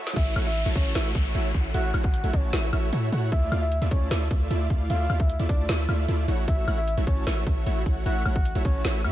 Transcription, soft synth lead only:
0.16 0.33 E5 loud
0.46 0.63 E5 medium
0.76 0.92 C#5 loud
1.74 1.91 F#5 loud
2.04 2.35 F#5 loud
2.33 2.50 C#5 medium
3.32 3.49 E5 loud
3.62 3.78 E5 medium
3.91 4.08 C#5 loud
4.90 5.21 F5 loud
5.20 5.36 E5 loud
5.49 5.66 D5 loud
6.48 6.64 E5 loud
6.78 6.94 E5 loud
7.07 7.24 C#5 loud
8.06 8.22 F#5 loud
8.36 8.52 F#5 medium
8.65 8.82 C#5 loud

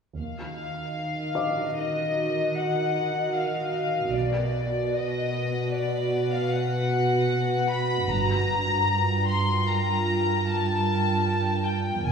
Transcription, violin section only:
0.20 1.73 F5 soft
1.77 2.56 D#5 soft
2.55 3.34 F#5 soft
3.35 4.14 F5 soft
4.13 4.93 D5 soft
4.93 5.72 D#5 soft
5.72 6.30 D5 medium
6.31 6.51 F5 soft
6.50 7.69 F#5 soft
7.69 8.08 B5 medium
8.09 9.27 A#5 medium
9.27 9.66 C6 medium
9.67 10.45 A#5 medium
10.46 11.64 A5 medium
11.65 12.04 G5 soft
12.04 12.12 G#5 soft

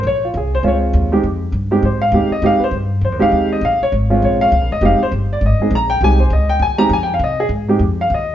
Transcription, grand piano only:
0.07 0.23 C#5 medium
0.25 0.35 F4 medium
0.37 0.53 G#4 medium
0.55 0.61 C5 medium
0.63 1.08 G#3 medium
0.63 1.08 C4 medium
0.63 1.08 C#4 medium
0.63 1.08 F4 medium
0.63 0.65 C5 medium
0.68 0.77 C#5 medium
1.12 1.23 G#3 medium
1.12 1.23 C4 medium
1.12 1.23 D#4 medium
1.12 1.23 G4 medium
1.71 1.82 G#3 medium
1.71 1.82 C4 medium
1.71 1.82 D#4 medium
1.71 1.82 G4 medium
1.85 2.02 C5 medium
2.02 2.29 F5 loud
2.13 2.29 G#3 medium
2.13 2.29 C4 medium
2.13 2.30 D#4 medium
2.13 2.30 G4 medium
2.32 2.43 D#5 medium
2.43 2.59 G#3 medium
2.43 2.59 C4 medium
2.43 2.59 D#4 medium
2.43 2.60 G4 medium
2.43 2.62 F5 medium
2.59 2.60 B4 medium
2.64 2.74 C5 medium
3.05 3.21 C5 medium
3.19 3.59 G#3 medium
3.19 3.59 C4 medium
3.19 3.60 D#4 medium
3.19 3.60 G4 medium
3.19 3.49 F5 loud
3.52 3.63 D#5 medium
3.65 3.81 F5 medium
3.83 3.93 C#5 medium
4.10 4.49 G#3 medium
4.10 4.50 C4 medium
4.10 4.50 C#4 medium
4.10 4.50 F4 medium
4.25 4.41 C#5 medium
4.41 4.68 F5 loud
4.72 4.83 D#5 medium
4.82 4.98 G#3 medium
4.82 4.98 C4 medium
4.82 4.98 D#4 medium
4.82 4.98 G4 medium
4.82 5.01 F5 medium
5.03 5.09 C5 medium
5.33 5.43 D5 medium
5.46 5.72 D#5 medium
5.61 5.71 G#3 medium
5.61 5.71 C4 medium
5.61 5.71 D#4 medium
5.61 5.71 G#4 medium
5.75 5.91 A#5 medium
5.90 6.01 G5 loud
6.02 6.18 G#3 medium
6.02 6.18 C4 medium
6.02 6.18 D#4 medium
6.02 6.18 G4 medium
6.02 6.20 G#5 medium
6.20 6.31 C5 medium
6.33 6.49 D#5 medium
6.49 6.61 G5 medium
6.62 6.79 G#5 medium
6.78 6.89 G#3 medium
6.78 6.89 C4 medium
6.78 6.90 D#4 medium
6.78 6.90 G4 medium
6.78 6.90 A#5 loud
6.93 7.02 G#5 medium
7.03 7.12 G5 medium
7.14 7.22 F5 medium
7.24 7.40 D#5 medium
7.40 7.47 G#4 medium
7.68 7.79 G#3 medium
7.68 7.80 C4 medium
7.68 7.80 D#4 medium
7.68 7.80 G4 medium
8.01 8.12 F5 medium
8.14 8.34 D#5 medium

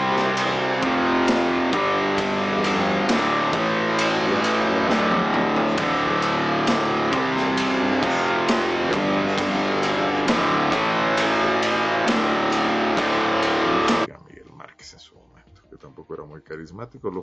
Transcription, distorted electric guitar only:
0.00 0.81 C3 medium
0.00 0.82 G3 medium
0.00 0.82 C4 loud
0.83 1.72 F2 medium
0.83 1.72 C3 loud
0.83 1.72 F3 loud
1.72 3.06 G2 medium
1.72 3.07 D3 medium
1.72 3.07 G3 loud
3.08 3.52 D2 medium
3.08 3.52 A2 medium
3.08 3.52 D3 loud
3.54 4.87 A2 medium
3.54 4.88 E3 medium
3.54 4.88 A3 loud
4.89 5.77 D2 medium
4.89 5.77 A2 loud
4.89 5.78 D3 medium
5.78 7.12 D2 medium
5.78 7.12 A2 medium
5.78 7.12 D3 loud
7.12 8.01 C3 medium
7.12 8.02 G3 loud
7.12 8.02 C4 medium
8.02 8.91 F2 medium
8.02 8.92 C3 medium
8.02 8.92 F3 medium
8.91 10.25 G2 medium
8.91 10.26 D3 medium
8.91 10.26 G3 loud
10.27 10.71 D2 medium
10.27 10.71 A2 medium
10.27 10.72 D3 loud
10.72 12.05 A2 medium
10.72 12.06 E3 loud
10.72 12.06 A3 loud
12.06 12.95 D2 medium
12.06 12.96 A2 loud
12.06 12.96 D3 loud
12.97 14.06 D2 medium
12.97 14.06 A2 loud
12.97 14.06 D3 loud

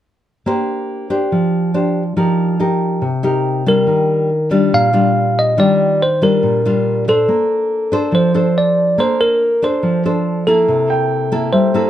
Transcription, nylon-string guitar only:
0.46 1.30 A#3 medium
0.46 1.07 D4 soft
0.46 1.08 G4 soft
0.46 1.08 C5 soft
1.10 1.71 D4 soft
1.10 1.71 G4 soft
1.10 1.71 C5 medium
1.32 2.15 F3 medium
1.74 2.02 D4 soft
1.74 2.02 G4 soft
1.74 2.02 C5 medium
2.17 3.00 F3 medium
2.17 2.56 D#4 soft
2.17 2.57 G4 soft
2.17 2.57 A#4 soft
2.59 3.02 D#4 soft
2.59 3.02 G4 soft
2.59 3.03 A#4 medium
3.02 3.85 C3 medium
3.23 3.63 D#4 medium
3.23 3.63 G4 medium
3.23 3.63 A#4 medium
3.66 4.29 G3 medium
3.66 4.29 D4 medium
3.66 4.29 F4 medium
3.87 4.70 D#3 medium
4.51 4.90 G3 medium
4.51 4.91 D4 medium
4.51 4.91 F4 medium
4.73 5.56 A#2 medium
4.93 5.54 G3 soft
4.93 5.54 D4 medium
4.93 5.55 F4 medium
5.57 6.41 D#3 medium
5.57 6.00 G3 medium
5.57 6.00 D4 medium
5.57 6.00 F4 medium
6.22 6.61 G3 medium
6.22 6.61 D4 medium
6.22 6.61 F4 medium
6.43 7.26 A#2 medium
6.65 7.04 G3 soft
6.65 7.04 D4 medium
6.65 7.05 F4 medium
7.08 7.89 D4 medium
7.08 7.89 A4 medium
7.08 7.89 C5 medium
7.28 8.11 A#3 medium
7.92 8.31 D4 medium
7.92 8.31 A4 medium
7.92 8.31 C5 medium
8.12 8.96 F3 medium
8.34 8.95 D4 medium
8.34 8.95 A4 medium
8.34 8.95 C5 medium
8.98 9.81 A#3 medium
8.98 9.41 D4 medium
8.98 9.41 A4 soft
8.98 9.41 C5 medium
9.62 10.01 D4 medium
9.62 10.02 A4 medium
9.62 10.02 C5 medium
9.83 10.66 F3 medium
10.05 10.44 D4 soft
10.05 10.44 A4 medium
10.05 10.44 C5 medium
10.47 11.29 A#3 medium
10.47 11.29 E4 medium
10.47 11.29 A4 medium
10.68 11.51 C3 medium
11.32 11.71 A#3 medium
11.32 11.71 E4 medium
11.32 11.71 A4 medium
11.53 11.90 G3 medium
11.74 11.90 A#3 medium
11.74 11.90 E4 medium
11.74 11.90 A4 medium

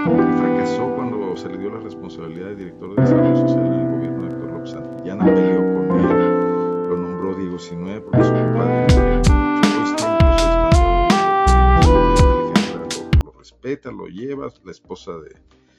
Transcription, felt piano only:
0.00 0.14 G4 medium
0.05 2.97 E3 medium
0.09 2.99 B3 medium
0.14 3.01 D4 medium
0.18 3.03 G4 medium
2.97 5.16 C3 medium
3.02 5.19 B3 medium
3.06 5.21 D4 medium
3.11 3.15 D#4 medium
3.18 5.26 E4 medium
5.20 5.95 F#3 medium
5.20 5.96 C#4 medium
5.25 5.97 D#4 medium
5.25 5.98 A#4 medium
5.90 8.09 F3 medium
5.94 8.11 C4 medium
5.99 8.13 D4 medium
6.03 6.07 G4 medium
6.10 8.19 A4 medium
8.13 8.88 B2 medium
8.13 8.89 A3 medium
8.17 8.90 D#4 medium
8.17 8.91 G4 medium
8.83 11.75 D3 medium
8.88 11.77 B3 medium
8.92 11.79 D4 medium
8.97 11.82 G4 medium
11.75 13.21 E3 medium
11.80 13.21 B3 medium
11.84 13.21 D4 medium
11.89 11.93 F4 medium
11.95 13.21 G4 medium

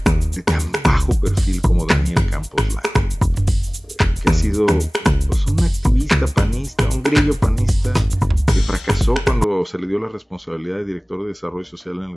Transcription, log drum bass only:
0.06 0.35 D#2 loud
0.48 0.66 D#2 medium
0.85 1.14 C#2 loud
1.64 1.83 G#1 medium
1.90 2.09 C#2 loud
2.17 2.46 F#1 loud
2.58 2.77 G#1 medium
2.96 3.14 F#1 medium
3.21 3.76 E1 loud
3.74 3.93 G#1 loud
4.00 4.19 E1 loud
4.27 4.56 D#2 loud
4.69 4.87 D#2 medium
5.06 5.35 C#2 loud
5.85 6.04 G#1 medium
6.11 6.30 C#2 loud
6.37 6.67 F#1 loud
6.79 6.98 G#1 medium
7.16 7.35 F#1 medium
7.42 7.80 E1 loud
7.95 8.14 G#1 loud
8.22 8.40 F#1 loud
8.48 8.77 G#1 loud
8.89 9.27 F#1 medium

